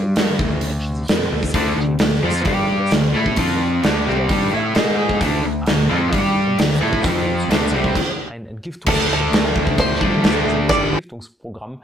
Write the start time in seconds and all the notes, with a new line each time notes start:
Already playing: G2
0.16 snare, open hi-hat
0.39 D2, kick
0.61 open hi-hat
1.08 F2, snare, open hi-hat
1.22 snare
1.32 D2
1.43 kick
1.54 D2 D3 A3 D4, kick, open hi-hat
1.77 D2 D3 A3
1.99 D2 D3 A3, snare, open hi-hat
2.13 snare
2.22 F2 F3 C4 F4
2.45 G2 G3 D4 G4, kick, open hi-hat
2.91 D2 D3 A3, snare, open hi-hat
3.14 A2 A3 E4 A4
3.26 kick
3.36 F2 F3 C4 F4, kick, open hi-hat
3.84 D2 D3 A3 D4, snare, open hi-hat
4.07 C2 C3 G3 C4
4.29 G2 G3 D4 G4, kick, open hi-hat
4.53 A2 A3 E4 A4
4.75 G#2 G#3 D#4 G#4, snare, open hi-hat
4.88 snare
5.09 kick
5.20 D2 D3 A3 D4, kick, open hi-hat
5.45 D2 D3 A3
5.66 D2 D3 A3, snare, open hi-hat
5.89 F2 F3 C4 F4
6.12 G2 G3 D4 G4, kick, open hi-hat
6.58 D2 D3 A3, snare, open hi-hat
6.72 snare
6.81 A2 A3 E4 A4
6.93 kick
7.04 F2 F3 C4 F4, kick, open hi-hat
7.48 D2 D3 A3 D4, snare, open hi-hat
7.71 C2 C3 G3 C4
7.84 kick
7.95 kick, crash
8.86 D2 D3 A3 D4 A4, kick, crash
9.10 D2 A4
9.32 D2, snare, crash
9.45 snare
9.56 D2, kick
9.67 kick
9.78 D2 C5, kick, crash
10.01 G2 D3 A3 D4, kick
10.23 D2 D3 A3 D4, snare, crash
10.47 D2
10.69 G1 G2 D3 G3 D5, kick, crash
10.93 G1